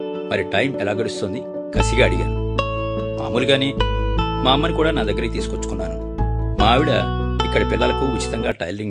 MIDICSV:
0, 0, Header, 1, 4, 480
1, 0, Start_track
1, 0, Tempo, 804613
1, 1052, Time_signature, 6, 3, 24, 8
1, 5081, End_track
2, 0, Start_track
2, 0, Title_t, "Clean electric guitar"
2, 0, Program_c, 0, 27
2, 0, Note_on_c, 0, 69, 72
2, 304, Note_off_c, 0, 69, 0
2, 1075, Note_on_c, 0, 69, 71
2, 1520, Note_off_c, 0, 69, 0
2, 1544, Note_on_c, 0, 73, 87
2, 2268, Note_off_c, 0, 73, 0
2, 2270, Note_on_c, 0, 71, 65
2, 2485, Note_off_c, 0, 71, 0
2, 2497, Note_on_c, 0, 69, 65
2, 3431, Note_off_c, 0, 69, 0
2, 3938, Note_on_c, 0, 66, 78
2, 4392, Note_off_c, 0, 66, 0
2, 4414, Note_on_c, 0, 69, 81
2, 4654, Note_off_c, 0, 69, 0
2, 4661, Note_on_c, 0, 69, 76
2, 5081, Note_off_c, 0, 69, 0
2, 5081, End_track
3, 0, Start_track
3, 0, Title_t, "Felt piano"
3, 0, Program_c, 1, 0
3, 0, Control_c, 1, 64, 127
3, 0, Note_on_c, 1, 54, 47
3, 0, Note_on_c, 1, 62, 46
3, 72, Note_off_c, 1, 54, 0
3, 81, Note_on_c, 1, 54, 42
3, 193, Note_off_c, 1, 62, 0
3, 202, Note_on_c, 1, 62, 40
3, 310, Note_off_c, 1, 54, 0
3, 319, Note_on_c, 1, 54, 57
3, 433, Note_off_c, 1, 62, 0
3, 442, Note_on_c, 1, 62, 46
3, 556, Note_off_c, 1, 54, 0
3, 565, Note_on_c, 1, 54, 43
3, 567, Note_on_c, 1, 74, 56
3, 674, Note_off_c, 1, 62, 0
3, 683, Note_on_c, 1, 62, 45
3, 794, Note_off_c, 1, 54, 0
3, 803, Note_on_c, 1, 54, 42
3, 909, Note_off_c, 1, 62, 0
3, 918, Note_on_c, 1, 62, 43
3, 1026, Note_off_c, 1, 74, 0
3, 1040, Note_off_c, 1, 54, 0
3, 1040, Note_on_c, 1, 57, 56
3, 1041, Note_off_c, 1, 62, 0
3, 1059, Control_c, 1, 64, 0
3, 1167, Note_on_c, 1, 64, 43
3, 1179, Control_c, 1, 64, 127
3, 1276, Note_off_c, 1, 57, 0
3, 1285, Note_on_c, 1, 57, 43
3, 1396, Note_off_c, 1, 64, 0
3, 1405, Note_on_c, 1, 64, 44
3, 1518, Note_off_c, 1, 57, 0
3, 1527, Note_on_c, 1, 57, 43
3, 1639, Note_off_c, 1, 64, 0
3, 1648, Note_on_c, 1, 64, 43
3, 1762, Note_off_c, 1, 57, 0
3, 1771, Note_on_c, 1, 57, 55
3, 1880, Note_off_c, 1, 64, 0
3, 1889, Note_on_c, 1, 64, 49
3, 1997, Note_off_c, 1, 57, 0
3, 2006, Note_on_c, 1, 57, 45
3, 2117, Note_off_c, 1, 64, 0
3, 2126, Note_on_c, 1, 64, 42
3, 2238, Note_off_c, 1, 57, 0
3, 2246, Note_on_c, 1, 57, 44
3, 2358, Note_off_c, 1, 64, 0
3, 2367, Note_on_c, 1, 64, 43
3, 2486, Note_on_c, 1, 52, 57
3, 2601, Note_off_c, 1, 64, 0
3, 2610, Note_on_c, 1, 64, 43
3, 2720, Note_off_c, 1, 57, 0
3, 2729, Note_on_c, 1, 57, 45
3, 2842, Note_off_c, 1, 64, 0
3, 2851, Note_on_c, 1, 64, 48
3, 2957, Note_off_c, 1, 57, 0
3, 2966, Note_on_c, 1, 57, 47
3, 3080, Note_off_c, 1, 64, 0
3, 3089, Note_on_c, 1, 64, 40
3, 3199, Note_off_c, 1, 57, 0
3, 3208, Note_on_c, 1, 57, 58
3, 3322, Note_off_c, 1, 64, 0
3, 3331, Note_on_c, 1, 64, 46
3, 3444, Note_off_c, 1, 57, 0
3, 3453, Note_on_c, 1, 57, 46
3, 3455, Note_on_c, 1, 76, 53
3, 3566, Note_off_c, 1, 64, 0
3, 3575, Note_on_c, 1, 64, 42
3, 3677, Note_off_c, 1, 76, 0
3, 3683, Note_off_c, 1, 57, 0
3, 3689, Note_on_c, 1, 80, 56
3, 3692, Note_on_c, 1, 57, 42
3, 3802, Note_off_c, 1, 64, 0
3, 3811, Note_on_c, 1, 64, 45
3, 3906, Note_off_c, 1, 52, 0
3, 3914, Note_off_c, 1, 80, 0
3, 3925, Note_off_c, 1, 57, 0
3, 3926, Note_on_c, 1, 59, 57
3, 3928, Note_off_c, 1, 64, 0
3, 3941, Control_c, 1, 64, 0
3, 4031, Control_c, 1, 64, 127
3, 4043, Note_off_c, 1, 59, 0
3, 4052, Note_on_c, 1, 59, 45
3, 4163, Note_off_c, 1, 59, 0
3, 4172, Note_on_c, 1, 59, 46
3, 4282, Note_off_c, 1, 59, 0
3, 4291, Note_on_c, 1, 59, 48
3, 4397, Note_off_c, 1, 59, 0
3, 4406, Note_on_c, 1, 59, 47
3, 4521, Note_off_c, 1, 59, 0
3, 4530, Note_on_c, 1, 59, 43
3, 4655, Note_on_c, 1, 66, 58
3, 4769, Note_off_c, 1, 59, 0
3, 4778, Note_on_c, 1, 59, 48
3, 4887, Note_off_c, 1, 59, 0
3, 4896, Note_on_c, 1, 59, 47
3, 5000, Note_off_c, 1, 59, 0
3, 5009, Note_on_c, 1, 59, 46
3, 5081, Note_off_c, 1, 59, 0
3, 5081, Note_off_c, 1, 66, 0
3, 5081, End_track
4, 0, Start_track
4, 0, Title_t, "Upright bass"
4, 0, Program_c, 2, 32
4, 1049, Note_on_c, 2, 33, 85
4, 2227, Note_off_c, 2, 33, 0
4, 2251, Note_on_c, 2, 32, 65
4, 2477, Note_off_c, 2, 32, 0
4, 2489, Note_on_c, 2, 33, 74
4, 3667, Note_off_c, 2, 33, 0
4, 3688, Note_on_c, 2, 33, 77
4, 3916, Note_off_c, 2, 33, 0
4, 3928, Note_on_c, 2, 35, 82
4, 5081, Note_off_c, 2, 35, 0
4, 5081, End_track
0, 0, End_of_file